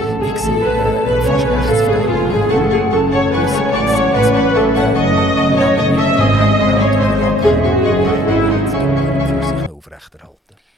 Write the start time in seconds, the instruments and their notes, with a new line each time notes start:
0.00 double bass section A1, cello section A2, flute A5
0.19 double bass section G#1, cello section G#2, french horn section G#3, viola section G#4, violin section G#4
0.41 double bass section A1, cello section A2, french horn section A3, violin section A4, viola section A4
0.63 double bass section B1, cello section B2, french horn section B3, violin section B4, viola section B4
0.84 double bass section A1, cello section A2, french horn section A3, viola section A4, violin section A4
1.05 double bass section B1, cello section B2, french horn section B3, viola section B4, violin section B4
1.25 double bass section C#2, cello section C#3, french horn section C#4, violin section C#5, viola section C#5, flute G#5
1.46 double bass section B1, cello section B2, french horn section B3, violin section B4, viola section B4
1.67 double bass section A1, cello section A2, french horn section A3, violin section A4, viola section A4, flute F5
1.87 double bass section G#1, cello section G#2, french horn section G#3, violin section G#4, viola section G#4
2.08 double bass section F1, cello section F2, french horn section F3, violin section F4, viola section F4, flute G#5
2.29 double bass section G#1, cello section G#2, french horn section G#3, violin section G#4, viola section G#4
2.50 double bass section F#1, cello section F#2, french horn section A3 C#4, viola section A4, violin section F#5 A5 C#6, flute F#5
2.71 viola section G#4, violin section F#5 A5 C#6
2.91 double bass section F#1, cello section F#2, french horn section A3 C#4, viola section A4, violin section F#5 A5 C#6, flute A5
3.12 viola section C#5, violin section F#5 A5 C#6
3.32 double bass section F#1, cello section F#2, french horn section G#3, viola section B4, violin section F#5 A5 C#6, flute G#5
3.53 viola section C#5, violin section F#5 A5 C#6
3.73 double bass section A1, cello section A2, french horn section F#3 C#4, viola section D5, violin section F#5 A5 C#6, flute F#5
3.93 viola section C#5, violin section F#5 A5 C#6
4.14 double bass section A1, cello section A2, viola section B4, violin section F#5 A5 C#6
4.34 viola section B4, violin section F#5 A5 C#6
4.55 double bass section A1, cello section A2, french horn section F#3 C#4, viola section A4, flute E5, violin section F#5 A5 C#6
4.75 french horn section G#3, violin section F#5 A5 C#6, viola section F#5
4.95 double bass section F#1, cello section F#2, french horn section A3 C#4, violin section D#5 A5 C#6, flute D#5, viola section D#5
5.15 violin section D#5 A5 C#6
5.36 double bass section F#1, cello section F#2, violin section D#5 A5 C#6
5.57 viola section C#5, violin section D#5 A5 C#6
5.77 double bass section F#1, cello section F#2, french horn section A3 C#4, violin section D#5 A5 C#6, viola section D#5
5.97 violin section D#5 A5 C#6, viola section E5
6.18 double bass section G#1, timpani G#2, cello section G#2, french horn section G#3 C4, flute C5, viola section D#5, violin section D#5 G#5 C6
6.38 violin section D#5 G#5 C6
6.60 double bass section G#1, cello section G#2, flute C5, violin section D#5 G#5 C6
6.80 viola section C#5, violin section D#5 G#5 C6
7.00 double bass section G#1, cello section G#2, french horn section G#3 C4, viola section C5, flute D#5, violin section D#5 G#5 C6
7.21 violin section D#5 G#5 C6
7.42 double bass section E1, cello section E2, french horn section G#3 C#4, viola section G#4, violin section E5 G#5 C#6, flute E5
7.63 viola section F#4, violin section E5 G#5 C#6
7.84 double bass section F#1, cello section F#2, french horn section D#3 C#4, viola section G#4, violin section D#5 F#5 C#6, flute D#5
8.06 french horn section E3, viola section A4, violin section D#5 F#5 C#6
8.28 double bass section G#1, cello section G#2, french horn section F#3 C4, viola section E4, violin section D#5 F#5 C6
8.50 viola section D#4, violin section D#5 F#5 C6
8.73 double bass section C#2, cello section C#3, french horn section E3 C#4, viola section C#4, violin section E5 G#5 C#6, flute E5
8.96 violin section E5 G#5 C#6
9.18 double bass section C#2, cello section C#3, violin section E5 G#5 C#6
9.42 violin section E5 G#5 C#6